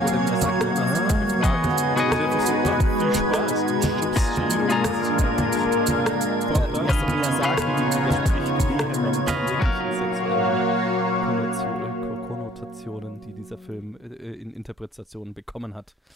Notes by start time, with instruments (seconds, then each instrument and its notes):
Already playing: clean electric guitar F#3 F#4 G#4 A#4 F5, analog synth pad A#3 F#4 C#5 F5, synth texture G#6
0.07 cabasa
0.27 cabasa
0.41 high conga, cabasa
0.61 cross-stick, cabasa
0.76 cabasa
0.95 cabasa
1.10 kick, high conga, cabasa
1.29 cabasa
1.43 analog synth pad G#3 D#4 B4, clean electric guitar B3 F#4 G#4 C#5 D#5, kick, cabasa
1.64 high conga, cabasa
1.78 cabasa
1.96 clean electric guitar B3 F#4 G#4 C#5 D#5, cabasa
2.11 cross-stick, high conga, cabasa
2.32 cabasa
2.46 cabasa
2.65 high conga, cabasa
2.80 kick, cabasa
3.00 cabasa
3.14 high conga, cabasa
3.34 cross-stick, cabasa
3.48 cabasa
3.68 cabasa
3.82 high conga, cabasa
4.02 cabasa
4.16 clean electric guitar A#3 F4 G#4 D5 A#5, analog synth pad D4 F4 A#4, kick, cabasa
4.36 high conga, cabasa
4.50 cabasa
4.69 clean electric guitar A#3 F4 G#4 D5 A#5, cabasa
4.84 cross-stick, high conga, cabasa
5.04 cabasa
5.19 kick, cabasa
5.38 high conga, cabasa
5.52 cabasa
5.72 cabasa
5.87 high conga, cabasa
6.06 cross-stick, cabasa
6.21 cabasa
6.41 cabasa
6.55 kick, high conga, cabasa
6.75 cabasa
6.89 clean electric guitar C#3 C#4 B4 D#5 F5, analog synth pad B3 D#4 F4 C#5, kick, cabasa
7.08 high conga, cabasa
7.24 cabasa
7.41 clean electric guitar C#3 C#4 B4 F5, cabasa
7.57 cross-stick, high conga, cabasa
7.77 cabasa
7.92 cabasa
8.10 high conga, cabasa
8.26 kick, cabasa
8.46 cabasa
8.60 kick, high conga, cabasa
8.79 cross-stick, cabasa
8.94 cabasa
9.13 cabasa
9.27 clean electric guitar C#3 C#4 B4 D#5 F5, high conga, cabasa
9.47 cabasa
9.59 clean electric guitar F#3 F#4, analog synth pad A#3 F#4 C#5 F5, kick
9.64 clean electric guitar A#4 F5